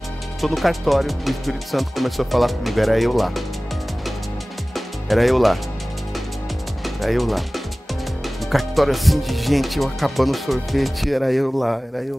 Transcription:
Already playing: detuned saw bass F1, string section F3 G#3 D#4 G5
0.04 closed hi-hat, shaker
0.22 detuned saw bass F1, closed hi-hat
0.31 closed hi-hat
0.39 snare, closed hi-hat, shaker
0.57 snare, closed hi-hat
0.66 closed hi-hat
0.74 detuned saw bass F1, closed hi-hat, shaker
0.92 detuned saw bass F1, kick, closed hi-hat
1.01 closed hi-hat, shaker
1.09 detuned saw bass F1, kick, closed hi-hat, shaker
1.19 snare
1.27 snare, closed hi-hat
1.36 shaker
1.44 closed hi-hat, shaker
1.61 closed hi-hat
1.71 snare
1.79 kick, closed hi-hat, shaker
1.88 closed hi-hat
1.96 snare, closed hi-hat
2.06 kick, closed hi-hat
2.14 detuned saw bass F1, closed hi-hat, shaker
2.31 detuned saw bass G#1, string section F#3 G#3 B3 G#4, synth pluck D#5, kick, closed hi-hat
2.41 snare, shaker
2.48 detuned saw bass G#1, synth pluck B4, kick, closed hi-hat, shaker
2.66 snare, closed hi-hat, open hi-hat
2.76 snare, shaker
2.83 synth pluck G#4, closed hi-hat, shaker
3.01 detuned saw bass G#1, synth pluck A#4, closed hi-hat
3.11 closed hi-hat
3.19 snare, closed hi-hat, shaker
3.36 synth pluck B4, snare, closed hi-hat
3.45 closed hi-hat
3.53 detuned saw bass G#1, closed hi-hat, shaker
3.71 detuned saw bass G#1, synth pluck D#5, kick, closed hi-hat
3.80 closed hi-hat, shaker
3.88 detuned saw bass G#1, kick, closed hi-hat, shaker
3.97 snare
4.06 snare, closed hi-hat
4.15 shaker
4.22 closed hi-hat, shaker
4.40 closed hi-hat
4.50 snare
4.58 kick, closed hi-hat, shaker
4.67 closed hi-hat
4.76 snare, closed hi-hat
4.85 closed hi-hat
4.92 detuned saw bass G#1, closed hi-hat, shaker
5.10 detuned saw bass G#1, kick, closed hi-hat
5.20 snare, shaker
5.28 detuned saw bass G#1, kick, closed hi-hat, shaker
5.45 snare, closed hi-hat, open hi-hat
5.54 snare, shaker
5.62 closed hi-hat, shaker
5.80 detuned saw bass G#1, closed hi-hat
5.90 closed hi-hat
5.97 closed hi-hat, shaker
6.07 closed hi-hat
6.15 snare, closed hi-hat
6.24 closed hi-hat
6.32 detuned saw bass G#1, closed hi-hat, shaker
6.49 detuned saw bass G#1, kick, closed hi-hat
6.59 closed hi-hat, shaker
6.67 detuned saw bass G#1, kick, closed hi-hat, shaker
6.77 snare
6.84 snare, closed hi-hat
6.94 shaker
7.02 closed hi-hat, shaker
7.20 closed hi-hat
7.29 snare, closed hi-hat, shaker
7.37 detuned saw bass D#1, kick, snare, closed hi-hat, open hi-hat, shaker
7.46 closed hi-hat
7.54 snare, closed hi-hat, open hi-hat
7.63 detuned saw bass F#1, kick, closed hi-hat, shaker
7.72 closed hi-hat, shaker
7.89 detuned saw bass F1, string section F3 G#3 D#4 G5, synth pluck C5, kick, closed hi-hat
7.99 snare, shaker
8.07 detuned saw bass F1, kick, closed hi-hat, shaker
8.24 snare, closed hi-hat, open hi-hat
8.33 snare, shaker
8.42 synth pluck D5, closed hi-hat, shaker
8.59 detuned saw bass F1, synth pluck D#5, closed hi-hat
8.68 closed hi-hat
8.76 snare, closed hi-hat, shaker
8.94 snare, closed hi-hat
9.03 closed hi-hat
9.11 detuned saw bass F1, synth pluck C5, closed hi-hat, shaker
9.29 detuned saw bass F1, synth pluck A#4, kick, closed hi-hat
9.38 closed hi-hat, shaker
9.46 detuned saw bass F1, synth pluck G#4, kick, closed hi-hat, shaker
9.55 snare
9.64 snare, closed hi-hat
9.73 shaker
9.81 closed hi-hat, shaker
9.99 closed hi-hat
10.07 snare
10.16 kick, closed hi-hat, shaker
10.25 closed hi-hat
10.33 snare, closed hi-hat
10.43 closed hi-hat
10.51 detuned saw bass F1, closed hi-hat, shaker
10.68 detuned saw bass F1, kick, closed hi-hat
10.78 snare, shaker
10.86 detuned saw bass F1, kick, closed hi-hat, shaker

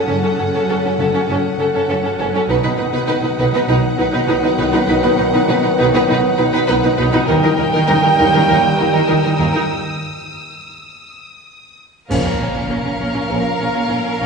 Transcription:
Already playing: trombone section C#3 F#3, french horn section C#4 A4, violin section F#5 A5 D#6
0.08 double bass section F#1, cello section F#2, viola section C#4, violin section A4
0.23 cello section F#2, viola section C#4, violin section A4
0.37 double bass section F#1, cello section F#2, viola section C#4, violin section A4
0.54 cello section F#2, viola section C#4, violin section A4
0.68 double bass section F#1, cello section F#2, viola section C#4, violin section A4
0.85 cello section F#2, viola section C#4, violin section A4
0.97 double bass section F#1, cello section F#2, viola section C#4, violin section A4
1.15 cello section F#2, viola section C#4, violin section A4
1.27 double bass section F#1, cello section F#2, viola section C#4, violin section A4
1.57 double bass section F#1, cello section F#2, viola section C#4, violin section A4
1.75 cello section F#2, viola section C#4, violin section A4
1.87 double bass section F#1, cello section F#2, viola section C#4, violin section A4
2.03 cello section F#2, viola section C#4, violin section A4
2.18 double bass section F#1, cello section F#2, viola section C#4, violin section A4
2.34 cello section F#2, viola section C#4, violin section A4
2.48 double bass section B1, cello section B2, trombone section D#3 F#3, french horn section B3 B4, viola section D#4, violin section B4 F#5
2.63 cello section B2, viola section D#4, violin section B4
2.78 double bass section B1, cello section B2, viola section D#4, violin section B4
2.92 cello section B2, viola section D#4, violin section B4
3.07 double bass section B1, cello section B2, viola section D#4, violin section B4
3.22 cello section B2, viola section D#4, violin section B4
3.38 double bass section B1, cello section B2, viola section D#4, violin section B4
3.53 cello section B2, viola section D#4, violin section B4
3.68 double bass section B1, cello section B2, viola section D#4, violin section B4
3.98 double bass section B1, cello section B2, viola section D#4, violin section B4
4.12 cello section B2, viola section D#4, violin section B4
4.27 double bass section B1, cello section B2, viola section D#4, violin section B4
4.43 cello section B2, viola section D#4, violin section B4
4.57 double bass section B1, cello section B2, viola section D#4, violin section B4
4.73 cello section B2, viola section D#4, violin section B4
4.87 double bass section B1, cello section B2, viola section D#4, violin section B4
5.03 cello section B2, viola section D#4, violin section B4
5.17 double bass section B1, cello section B2, viola section D#4, violin section B4
5.32 cello section B2, viola section D#4, violin section B4
5.48 double bass section B1, cello section B2, viola section D#4, violin section B4
5.63 cello section B2, viola section D#4, violin section B4
5.78 double bass section B1, cello section B2, viola section D#4, violin section B4
5.93 cello section B2, viola section D#4, violin section B4
6.08 double bass section B1, cello section B2, viola section D#4, violin section B4
6.38 double bass section B1, cello section B2, viola section D#4, violin section B4
6.52 cello section B2, viola section D#4, violin section B4
6.68 double bass section B1, cello section B2, viola section D#4, violin section B4
6.83 cello section B2, viola section D#4, violin section B4
6.97 double bass section B1, cello section B2, viola section D#4, violin section B4
7.13 cello section B2, viola section D#4, violin section B4
7.27 double bass section D#2, cello section D#3, trombone section D#3 G3, french horn section A#3 G4, viola section D#4, violin section A#4 G5 D#6 E6
7.43 cello section D#3, viola section D#4, violin section A#4
7.57 double bass section D#2, cello section D#3, viola section D#4, violin section A#4
7.72 cello section D#3, viola section D#4, violin section A#4
7.87 double bass section D#2, cello section D#3, viola section D#4, violin section A#4
8.02 cello section D#3, viola section D#4, violin section A#4
8.18 double bass section D#2, cello section D#3, viola section D#4, violin section A#4
8.33 cello section D#3, viola section D#4, violin section A#4
8.48 double bass section D#2, cello section D#3, viola section D#4, violin section A#4
8.77 double bass section D#2, cello section D#3, viola section D#4, violin section A#4
8.92 cello section D#3, viola section D#4, violin section A#4
9.07 double bass section D#2, cello section D#3, viola section D#4, violin section A#4
9.23 cello section D#3, viola section D#4, violin section A#4
9.37 double bass section D#2, cello section D#3, viola section D#4, violin section A#4
9.52 cello section D#3, viola section D#4, violin section A#4
12.09 double bass section A#1, cello section A#2, trombone section C#3 F3, french horn section A#3 A#4, viola section C#4, violin section A#4 F5 A#5 C#6 F6, concert bass drum, crash, sub drop
12.24 cello section A#2, viola section C#4
12.39 double bass section A#1, cello section A#2, viola section C#4
12.53 cello section A#2, viola section C#4
12.68 double bass section A#1, cello section A#2, viola section C#4
12.84 cello section A#2, viola section C#4
12.99 double bass section A#1, cello section A#2, viola section C#4
13.13 cello section A#2, viola section C#4
13.29 double bass section A#1, cello section A#2, trombone section C#3 F3, french horn section A#3 A#4, viola section C#4
13.59 double bass section A#1, cello section A#2, viola section C#4
13.74 cello section A#2, viola section C#4
13.88 double bass section A#1, cello section A#2, viola section C#4
14.03 cello section A#2, viola section C#4
14.18 double bass section A#1, cello section A#2, viola section C#4

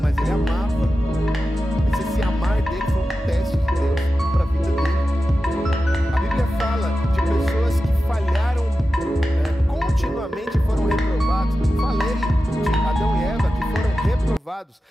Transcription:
Already playing: felt piano D#3 A#3 G#4, synth texture C#4 C#5
0.03 808-style bass G#1, string section G#3 A#3 D#4, kick
0.18 felt piano D#3, low woodblock
0.25 felt piano A#3 G#4, shaker
0.39 808-style bass G#1
0.47 finger snap
0.69 808-style bass G#1, shaker
0.84 kick
1.09 808-style bass G#1, felt piano D#3 A#3
1.14 felt piano G#4, shaker
1.28 low woodblock
1.35 finger snap
1.57 shaker
1.71 shaker
1.79 kick
1.93 low woodblock, shaker
2.01 shaker
2.15 808-style bass G#1
2.23 finger snap
2.44 808-style bass G#1, finger snap, shaker
2.59 kick
2.66 808-style bass D#1, low woodblock
2.81 low woodblock
2.88 kick, shaker
3.10 808-style bass F#1, finger snap
3.25 808-style bass D#2
3.32 808-style bass A#1, shaker
3.47 shaker
3.54 808-style bass C#2, string section G#3 C#4 E4, kick
3.68 felt piano E3, low woodblock
3.76 felt piano C#4, shaker
3.80 felt piano G#4
3.91 808-style bass C#2
3.97 finger snap
4.19 808-style bass C#2, synth bell C#6, shaker
4.34 kick
4.59 felt piano E3 C#4
4.64 808-style bass C#2, felt piano G#4, shaker
4.78 synth bell C#6, low woodblock
4.85 finger snap
5.08 shaker
5.22 shaker
5.29 kick
5.44 felt piano E3, low woodblock, shaker
5.51 felt piano C#4 G#4, shaker
5.65 808-style bass C#2, synth bell E6
5.73 finger snap
5.87 synth bell F#6
5.95 808-style bass C#2, finger snap, shaker
6.09 kick
6.16 808-style bass G#1, low woodblock
6.31 low woodblock
6.39 kick, shaker
6.60 808-style bass C#2, synth bell E6, finger snap
6.82 shaker
6.97 shaker
7.04 808-style bass C#2, kick
7.18 felt piano E3, low woodblock
7.26 felt piano C#4 G#4, shaker
7.40 808-style bass C#2
7.48 finger snap
7.70 808-style bass C#2, shaker
7.84 kick
8.14 808-style bass C#2, shaker
8.28 low woodblock
8.35 finger snap
8.58 shaker
8.72 shaker
8.80 kick
8.94 felt piano E3, low woodblock, shaker
9.01 felt piano C#4, shaker
9.05 felt piano G#4
9.15 808-style bass C#2, shaker
9.23 finger snap
9.45 808-style bass C#2, finger snap, shaker
9.60 kick
9.67 808-style bass G#1
9.81 low woodblock
9.89 kick, shaker
10.00 felt piano E3 C#4, low woodblock
10.08 felt piano G#4
10.33 cross-stick
10.47 cross-stick
10.54 808-style bass G#1, string section G#3 A#3 D#4, kick
10.70 felt piano D#3, shaker
10.77 felt piano A#3, shaker
10.81 felt piano G#4
10.91 808-style bass G#1, low woodblock, shaker
10.99 finger snap
11.20 808-style bass G#1, synth bell C#6, shaker
11.61 808-style bass G#1, felt piano D#3 A#3, kick, shaker
11.68 felt piano G#4
11.79 synth bell C#6
12.00 finger snap, low woodblock
12.08 shaker
12.23 low woodblock, shaker
12.30 kick
12.44 felt piano D#3, shaker
12.52 felt piano A#3 G#4, shaker
12.66 808-style bass G#1, low woodblock, shaker
12.73 synth bell A#5, finger snap
12.95 808-style bass G#1, synth bell G#5, shaker
13.18 808-style bass D#1
13.39 kick, low woodblock, shaker
13.61 808-style bass F#1, low woodblock
13.76 808-style bass D#2, finger snap
13.83 808-style bass A#1, shaker
13.98 low woodblock, shaker
14.05 808-style bass G#1, kick
14.20 felt piano D#3, shaker
14.27 felt piano A#3, shaker
14.31 felt piano G#4

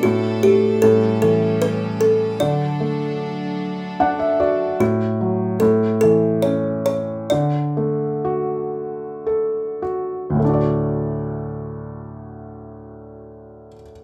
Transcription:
Already playing: string section A4
0.03 string section A2 A3 D4, felt piano A2, kalimba F#4
0.43 felt piano A3, kalimba G4
0.82 felt piano A2, string section G3 C#4, kalimba A4
1.22 felt piano E3, kalimba A4
1.62 kalimba B4
2.01 kalimba A4
2.40 felt piano D3, string section F#3 D4, kalimba D5
2.80 felt piano A3
4.00 felt piano D4 F#5
4.19 felt piano E5
4.40 felt piano F#4 D5
4.80 felt piano A2, kalimba F#4
5.21 felt piano F#3
5.60 felt piano A2, kalimba A4
6.01 felt piano E3, kalimba A4
6.42 felt piano C#4, kalimba C#5
6.86 kalimba C#5
7.30 felt piano D3, kalimba D5
7.77 felt piano A3
8.25 felt piano F#4
9.26 felt piano A4
9.82 felt piano F#4
10.30 felt piano D2
10.35 felt piano A2
10.39 felt piano A3
10.44 felt piano D4
10.49 felt piano F#4
10.54 felt piano D5

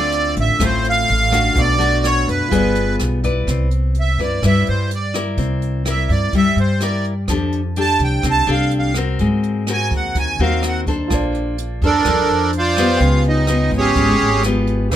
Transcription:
Already playing: upright bass D2, nylon-string guitar D3 A3 C4 F4, grand piano F4 A4 C5 E6, accordion D5
0.12 closed hi-hat
0.36 upright bass A1, kick, closed hi-hat
0.41 accordion E5
0.60 upright bass A1, nylon-string guitar A2 A3 C4 F4, kick, cross-stick, closed hi-hat
0.65 accordion C5
0.84 closed hi-hat
0.89 accordion F5
1.08 upright bass A1, closed hi-hat
1.31 nylon-string guitar A3 D4 F#4, kick, cross-stick, closed hi-hat
1.54 upright bass B1, nylon-string guitar B2, grand piano F#4 A4, kick, closed hi-hat
1.58 accordion D5, grand piano D5 C#6
1.79 nylon-string guitar A3 D4 F#4, closed hi-hat
2.04 accordion C#5, cross-stick, closed hi-hat
2.28 upright bass F#2, accordion B4, kick, closed hi-hat
2.49 upright bass G1, nylon-string guitar G3 B3 F4 G#4, grand piano F4 G#4 B4, kick, closed hi-hat
2.55 grand piano D5
2.75 closed hi-hat
2.99 upright bass B1, cross-stick, closed hi-hat
3.23 nylon-string guitar E4 B4 D5, kick, closed hi-hat
3.47 upright bass C2, nylon-string guitar C4, kick, cross-stick, closed hi-hat
3.71 closed hi-hat
3.94 closed hi-hat
4.00 accordion E5
4.19 upright bass G2, nylon-string guitar E4 B4 D5, accordion D5, kick, closed hi-hat
4.43 upright bass G2, nylon-string guitar G3 E4 B4 D5, accordion E5, kick, cross-stick, closed hi-hat
4.67 upright bass G2, accordion C5, closed hi-hat
4.91 closed hi-hat
4.95 accordion D5
5.14 nylon-string guitar E4 A#4 D5, cross-stick, closed hi-hat
5.37 upright bass C2, nylon-string guitar C4, kick, closed hi-hat
5.62 closed hi-hat
5.85 nylon-string guitar E4 A#4 D5, cross-stick, closed hi-hat
5.90 accordion E5
6.09 upright bass G2, accordion D5, kick, closed hi-hat
6.33 upright bass G2, nylon-string guitar G3, kick, closed hi-hat
6.37 accordion E5
6.56 upright bass G2, closed hi-hat
6.60 accordion C5
6.80 nylon-string guitar E4 A#4 D5, accordion D5, cross-stick, closed hi-hat
7.04 closed hi-hat
7.28 upright bass F2, nylon-string guitar F3 D4 G4 A4, kick, cross-stick, closed hi-hat
7.52 closed hi-hat
7.76 nylon-string guitar D4 G4 A4, closed hi-hat
7.80 accordion A5
7.99 upright bass C2, kick, closed hi-hat
8.04 accordion G5
8.23 upright bass C2, nylon-string guitar C4, kick, cross-stick, closed hi-hat
8.31 accordion A5
8.47 upright bass C2, nylon-string guitar D4 G4 A4, closed hi-hat
8.51 accordion F5
8.71 closed hi-hat
8.79 accordion F5
8.94 nylon-string guitar C4 F#4 A#4, cross-stick, closed hi-hat
9.19 upright bass G#2, nylon-string guitar G#3, kick, closed hi-hat
9.43 closed hi-hat
9.67 nylon-string guitar C4 F#4 A#4, cross-stick, closed hi-hat
9.73 accordion G#5
9.91 upright bass D#2, kick, closed hi-hat
9.96 accordion F#5
10.15 upright bass D#2, nylon-string guitar D#3, accordion G#5, kick, closed hi-hat
10.39 upright bass D#2, nylon-string guitar C4 F#4 A#4, accordion F5, closed hi-hat
10.63 cross-stick, closed hi-hat
10.68 accordion F#5
10.87 nylon-string guitar D4 A4 C5, kick, closed hi-hat
11.08 upright bass A#1, nylon-string guitar A#3, grand piano F4 C5 A5, kick, cross-stick, closed hi-hat
11.14 grand piano D5
11.34 closed hi-hat
11.58 closed hi-hat
11.82 upright bass F2, nylon-string guitar D4 A4 C5, accordion D4 A4 A#4 D5, kick, closed hi-hat
12.04 upright bass F2, nylon-string guitar F3 D4 C5, kick, cross-stick, closed hi-hat
12.28 upright bass F2, closed hi-hat
12.53 closed hi-hat
12.58 accordion F4 C5 D5 F5
12.77 nylon-string guitar B3 F4 G4, cross-stick, closed hi-hat
12.97 upright bass C#2, grand piano B4 G5, kick, closed hi-hat
13.01 nylon-string guitar C#3, grand piano F5
13.24 closed hi-hat
13.28 accordion D#4 D#5
13.47 nylon-string guitar B3 F4, cross-stick, closed hi-hat
13.71 upright bass G#1, kick, closed hi-hat
13.78 accordion C#4 G4 G#4 C#5
13.96 upright bass G#1, nylon-string guitar G#3, kick, closed hi-hat
14.20 upright bass G#1, closed hi-hat
14.43 nylon-string guitar B3 F4 G4, cross-stick, closed hi-hat
14.67 closed hi-hat
14.90 upright bass C2, nylon-string guitar C4 E4 B4, grand piano G4 B4, kick, cross-stick, closed hi-hat

